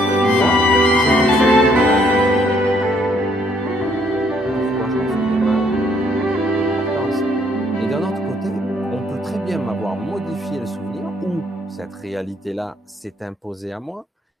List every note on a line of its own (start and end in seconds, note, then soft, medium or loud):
0.00 0.45 G2 medium
0.00 1.03 B3 medium
0.00 0.42 G4 loud
0.00 0.25 D6 loud
0.08 0.38 G4 medium
0.08 0.38 B4 medium
0.26 0.42 C6 loud
0.41 0.73 E2 medium
0.41 1.10 G4 loud
0.41 0.86 B5 loud
0.73 1.03 G4 medium
0.73 1.03 B4 medium
0.85 1.30 C6 loud
1.06 1.39 D2 medium
1.06 1.72 C4 loud
1.06 1.40 F#4 loud
1.28 1.74 A5 loud
1.40 1.72 F#4 medium
1.40 1.78 A4 loud
1.40 1.72 C5 medium
1.74 2.10 G2 medium
1.74 2.91 B3 medium
1.74 2.40 B4 medium
1.74 2.44 G5 loud
2.10 2.42 G4 medium
2.10 2.42 B4 medium
2.46 2.78 D4 medium
2.46 2.78 G4 medium
2.46 2.78 B4 medium
2.46 2.84 B4 medium
2.81 3.12 G4 soft
2.81 3.15 A4 medium
2.81 3.12 B4 medium
3.15 3.79 G2 soft
3.15 3.68 B3 medium
3.15 3.77 G4 soft
3.15 4.42 G4 medium
3.48 3.78 G4 soft
3.48 3.78 B4 soft
3.67 3.83 F#4 medium
3.81 4.44 B1 soft
3.81 4.29 E4 medium
3.81 5.11 G4 soft
4.13 4.42 G4 soft
4.13 4.43 B4 soft
4.30 4.36 D4 medium
4.45 5.07 C2 soft
4.45 4.96 C4 medium
4.45 5.11 A4 medium
4.77 5.06 G4 soft
4.77 5.06 A4 soft
4.95 5.13 B3 medium
5.09 5.70 D2 soft
5.09 5.72 A3 medium
5.09 5.41 F#4 soft
5.09 5.41 F#4 medium
5.41 5.69 F#4 soft
5.41 5.74 F#4 medium
5.41 5.70 A4 medium
5.41 5.70 C5 soft
5.71 6.98 G2 medium
5.71 6.22 B3 medium
5.71 7.68 G4 medium
5.71 7.73 G4 medium
6.04 6.55 D4 soft
6.21 6.38 G4 medium
6.36 6.88 E4 medium
6.36 6.89 B4 soft
6.69 7.02 G5 soft
6.86 7.03 D4 medium
7.03 8.45 G2 soft
7.03 7.54 C4 medium
7.38 7.96 C4 soft
7.55 7.75 A3 medium
7.73 8.47 G3 soft
7.73 8.10 E4 soft
7.73 8.25 G4 soft
7.73 8.34 E5 soft
8.12 8.49 G5 soft
8.48 11.58 G2 soft
8.48 11.57 G3 soft
8.48 11.58 B3 soft
8.48 11.58 D4 soft
8.55 11.65 G3 soft
8.62 11.72 B3 soft
8.69 11.79 G4 soft
8.76 11.86 D5 soft
8.83 11.93 G5 soft